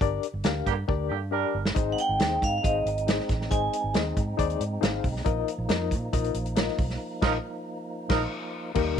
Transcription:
0.01 fingered electric bass G1, reed electric piano D4 G4 A#4 D5, kick, closed hi-hat
0.23 closed hi-hat
0.34 fingered electric bass G1
0.44 fingered electric bass D2, reed electric piano D4 G4 A#4 F5, snare, closed hi-hat
0.66 fingered electric bass G2, horn section D3 A#3 G4, kick, closed hi-hat
0.88 fingered electric bass D2, reed electric piano D4 G4 A#4 D5, kick
1.09 fingered electric bass G2, horn section D3 A#3 G4
1.31 horn section G3 D4 A#4, reed electric piano D4 G4 A#4 D5
1.55 fingered electric bass G1
1.65 snare
1.75 fingered electric bass G#1, tonewheel organ G#3 C4 D#4, reed electric piano D#4 G#4 C5 D#5, kick, closed hi-hat
1.92 vibraphone F#5
1.98 vibraphone G5, closed hi-hat
2.09 fingered electric bass G#1
2.19 fingered electric bass D#2, reed electric piano D#4 G#4 C5 D#5, snare, closed hi-hat
2.42 fingered electric bass G#2, vibraphone F5, kick, closed hi-hat
2.58 vibraphone F5
2.63 fingered electric bass G#1, reed electric piano D#4 G#4 C5 D#5, vibraphone D#5, kick, closed hi-hat
2.86 fingered electric bass G#1, closed hi-hat
2.98 closed hi-hat
3.07 reed electric piano D#4 G#4 C5 D#5, snare, closed hi-hat
3.19 snare
3.29 fingered electric bass A1, kick, snare, closed hi-hat
3.41 snare
3.50 fingered electric bass G#1, reed electric piano D#4 G#4 C5 D#5, vibraphone G#5, kick, closed hi-hat
3.73 closed hi-hat
3.84 fingered electric bass G#1
3.94 fingered electric bass D#2, reed electric piano D#4 G#4 C5 D#5, snare, closed hi-hat
4.17 fingered electric bass G#2, kick, closed hi-hat
4.37 fingered electric bass D#2, reed electric piano D#4 G#4 C5 D5, kick, closed hi-hat
4.50 closed hi-hat
4.60 fingered electric bass G#2, closed hi-hat
4.81 fingered electric bass G#1, reed electric piano D#4 G#4 C5 F5, snare, closed hi-hat
5.04 fingered electric bass B1, kick, open hi-hat
5.16 snare
5.25 fingered electric bass A#1, tonewheel organ F3 A#3, reed electric piano D#4 F4 A#4 D#5, kick, closed hi-hat
5.48 closed hi-hat
5.58 fingered electric bass A#1
5.69 fingered electric bass F2, reed electric piano D#4 F4 A#4 D#5, snare, closed hi-hat
5.91 fingered electric bass A#2, kick, closed hi-hat
6.13 fingered electric bass A#1, reed electric piano D#4 F4 A#4 D#5, kick, closed hi-hat
6.24 closed hi-hat
6.34 fingered electric bass A#1, closed hi-hat
6.46 closed hi-hat
6.56 reed electric piano D#4 F4 A#4 D#5, snare, closed hi-hat
6.68 snare
6.78 fingered electric bass B1, kick, open hi-hat
6.90 snare
7.22 fingered electric bass A#1, horn section F3 D#4 A#4, reed electric piano D#4 F4 A#4, kick, snare, crash
8.09 fingered electric bass A#1, horn section F3 D#4 A#4, reed electric piano D#4 F4 A#4 D#5, kick, snare, crash
8.75 fingered electric bass D#2, tonewheel organ G3 A#3 D#4, reed electric piano A#3 D#4 G4 A#4, kick, crash

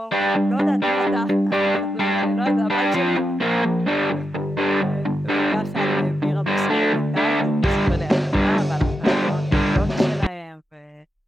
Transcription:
0.11 overdriven electric guitar G3 D4 G4
0.35 overdriven electric guitar G3 D4
0.59 overdriven electric guitar G3 D4
0.82 overdriven electric guitar G3 D4 G4
1.07 overdriven electric guitar G3 D4
1.29 overdriven electric guitar G3 D4
1.52 overdriven electric guitar G3 D4 G4
1.75 overdriven electric guitar G3 D4
2.00 overdriven electric guitar G3 D4 G4
2.23 overdriven electric guitar G3 D4
2.46 overdriven electric guitar G3 D4
2.70 overdriven electric guitar G3 D4 G4
2.94 overdriven electric guitar F3 C4 F4
3.17 overdriven electric guitar F3 C4
3.41 overdriven electric guitar A#2 F3 A#3
3.65 overdriven electric guitar A#2 F3
3.87 overdriven electric guitar G2 D3 G3
4.10 overdriven electric guitar G2 D3
4.35 overdriven electric guitar G2 D3
4.57 overdriven electric guitar G2 D3 G3
4.82 overdriven electric guitar G2 D3
5.05 overdriven electric guitar G2 D3
5.28 overdriven electric guitar G2 D3 G3
5.53 overdriven electric guitar G2 D3
5.76 overdriven electric guitar G2 D3 G3
5.99 overdriven electric guitar G2 D3
6.23 overdriven electric guitar G2 D3
6.47 overdriven electric guitar G2 D3 G3
6.70 overdriven electric guitar D3 A3 D4
6.94 overdriven electric guitar D3 A3
7.16 overdriven electric guitar D3 A3 D4
7.39 overdriven electric guitar D3 A3
7.63 overdriven electric guitar G2 D3 G3, kick, open hi-hat
7.86 overdriven electric guitar G2 D3, kick
8.10 overdriven electric guitar G2 D3, snare, open hi-hat
8.33 overdriven electric guitar G2 D3 G3, kick
8.57 overdriven electric guitar G2 D3, open hi-hat
8.81 overdriven electric guitar G2 D3, kick
9.04 overdriven electric guitar G2 D3 G3, snare, open hi-hat
9.28 overdriven electric guitar G2 D3
9.52 overdriven electric guitar G2 D3 G3, kick, open hi-hat
9.75 overdriven electric guitar G2 D3, kick
9.89 snare
9.98 overdriven electric guitar G2 D3, snare, open hi-hat
10.22 overdriven electric guitar G2 D3 G3, kick

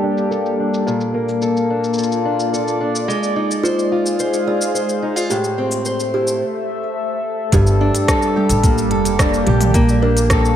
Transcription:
Already playing: steel-string acoustic guitar G2 A#3 A4, ambient pad G3 A#3 G4 A4
0.03 steel-string acoustic guitar D4
0.18 cabasa
0.31 steel-string acoustic guitar A4, cabasa
0.46 cabasa
0.60 steel-string acoustic guitar D4
0.74 cabasa
0.87 steel-string acoustic guitar A#2, ambient pad A#3, cabasa
1.01 cabasa
1.14 steel-string acoustic guitar A#3
1.29 cabasa
1.37 ambient pad F4
1.42 steel-string acoustic guitar A4, cabasa
1.57 cabasa
1.70 steel-string acoustic guitar D4
1.83 ambient pad D5, cabasa
1.94 cabasa
1.98 steel-string acoustic guitar A4, cabasa
2.03 cabasa
2.12 cabasa
2.25 steel-string acoustic guitar D4
2.40 cabasa
2.53 steel-string acoustic guitar A4, cabasa
2.68 cabasa
2.80 steel-string acoustic guitar D4
2.96 cabasa
3.06 ambient pad G#3, steel-string acoustic guitar G#3
3.10 cabasa
3.23 cabasa
3.36 steel-string acoustic guitar D#4
3.51 cabasa
3.58 ambient pad G#4
3.63 kalimba F4, ambient pad C5, steel-string acoustic guitar C5, cabasa
3.79 cabasa
3.91 steel-string acoustic guitar F4, ambient pad F5
4.06 cabasa
4.20 steel-string acoustic guitar C5, cabasa
4.34 cabasa
4.47 steel-string acoustic guitar F4, kalimba D5
4.62 cabasa
4.75 steel-string acoustic guitar C5, cabasa
4.89 cabasa
5.02 steel-string acoustic guitar D#4
5.16 steel-string acoustic guitar F4, cabasa
5.30 steel-string acoustic guitar A2, ambient pad A3, kalimba G4, cabasa
5.44 cabasa
5.58 steel-string acoustic guitar C4
5.72 cabasa
5.85 steel-string acoustic guitar C5, cabasa
6.00 ambient pad A4, cabasa
6.14 steel-string acoustic guitar E4, kalimba G4
6.19 ambient pad E5
6.28 cabasa
7.51 upright bass G1, steel-string acoustic guitar G2, ambient pad G3, kalimba G4, kick, closed hi-hat, cabasa
7.67 cabasa
7.81 steel-string acoustic guitar D4
7.95 closed hi-hat, cabasa
8.08 steel-string acoustic guitar A4, kick, cross-stick, closed hi-hat, cabasa
8.22 ambient pad G4, cabasa
8.36 kalimba G3, steel-string acoustic guitar G4
8.49 upright bass A1, ambient pad A#3, closed hi-hat, cabasa
8.63 steel-string acoustic guitar A#3, kick, closed hi-hat, cabasa
8.78 cabasa
8.91 upright bass F1, steel-string acoustic guitar A4, closed hi-hat
9.05 closed hi-hat, cabasa
9.19 steel-string acoustic guitar D4, kalimba D5, kick, cross-stick, closed hi-hat, cabasa
9.34 cabasa
9.47 upright bass A#1, steel-string acoustic guitar G4, closed hi-hat
9.61 closed hi-hat, mid tom, cabasa
9.74 ambient pad A#3, steel-string acoustic guitar A#3, kick, closed hi-hat, cabasa
9.89 cabasa
10.02 steel-string acoustic guitar D4, kalimba A#4
10.17 closed hi-hat, cabasa
10.30 steel-string acoustic guitar A4, kick, cross-stick, closed hi-hat, cabasa
10.40 ambient pad F4
10.45 cabasa

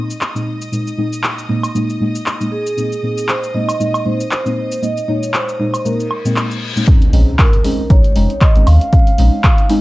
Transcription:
Already playing: synth stab A#2 G#3 A#3 C4 D#4, violin section D#5 D#6
0.10 shaker
0.21 clap, shaker
0.35 synth stab A#2 G#3 A#3 C4 D#4, shaker
0.62 shaker
0.72 synth stab A#2 G#3 A#3 C4 D#4, shaker
0.87 shaker
0.97 synth stab A#2 G#3 A#3 C4 D#4
1.13 shaker
1.24 clap, shaker
1.38 shaker
1.49 synth stab A#2 G#3 A#3 C4 D#4
1.63 high woodblock, shaker
1.74 synth stab A#2 G#3 A#3 C4 D#4, shaker
1.90 shaker
2.00 synth stab A#2 G#3 A#3 C4 D#4
2.15 shaker
2.26 clap, shaker
2.40 synth stab A#2 G#3 A#3 C4 D#4, shaker
2.52 vibraphone G#4
2.67 shaker
2.77 synth stab A#2 G#3 A#3 C4 D#4, shaker
2.92 shaker
3.03 synth stab A#2 G#3 A#3 C4 D#4
3.18 shaker
3.29 vibraphone C5, clap, shaker
3.44 shaker
3.54 synth stab A#2 G#3 A#3 C4 D#4, vibraphone D#5
3.69 high woodblock, shaker
3.79 synth stab A#2 G#3 A#3 C4 D#4, vibraphone D#5, shaker
3.94 high woodblock, shaker
4.05 synth stab A#2 G#3 A#3 C4 D#4, vibraphone C5
4.20 shaker
4.31 vibraphone C5, clap, shaker
4.45 synth stab A#2 G#3 A#3 C4 D#4, shaker
4.72 shaker
4.82 synth stab A#2 G#3 A#3 C4 D#4, vibraphone D#5, shaker
4.97 shaker
5.08 synth stab A#2 G#3 A#3 C4 D#4, vibraphone C#5
5.23 shaker
5.34 vibraphone C5, clap, shaker
5.49 shaker
5.59 synth stab A#2 G#3 A#3 C4 D#4
5.74 high woodblock, shaker
5.85 synth stab A#2 G#3 A#3 C4 D#4, vibraphone A#4, reverse cymbal, shaker
6.00 shaker
6.11 high woodblock
6.25 synth stab A#2 G#3 A#3 C4 D#4, shaker
6.36 clap, shaker
6.51 shaker
6.76 synth stab A#2 G#3 A#3 C4 D#4, shaker
6.87 synth stab G#3 C4 C#4 D#4, kick, closed hi-hat, impact
7.02 closed hi-hat
7.13 sub bass A#1, synth stab G#3 C4 C#4 D#4, open hi-hat
7.39 vibraphone A#4, kick, clap, closed hi-hat, high woodblock
7.53 closed hi-hat
7.64 synth stab G#3 C4 C#4 D#4, open hi-hat
7.90 sub bass A#1, synth stab G#3 C4 C#4 D#4, vibraphone C#5, kick, closed hi-hat
8.04 closed hi-hat
8.15 sub bass F1, synth stab G#3 C4 C#4 D#4, open hi-hat
8.30 closed hi-hat
8.41 vibraphone D#5, kick, clap, closed hi-hat
8.55 sub bass G#1, synth stab G#3 C4 C#4 D#4, closed hi-hat
8.67 sub bass D#2, vibraphone F5, open hi-hat, high woodblock
8.81 closed hi-hat
8.92 synth stab G#3 C4 C#4 D#4, kick, closed hi-hat
9.07 closed hi-hat
9.18 sub bass A#1, synth stab G#3 C4 C#4 D#4, open hi-hat
9.44 kick, clap, closed hi-hat, high woodblock
9.58 closed hi-hat
9.69 synth stab G#3 C4 C#4 D#4, open hi-hat

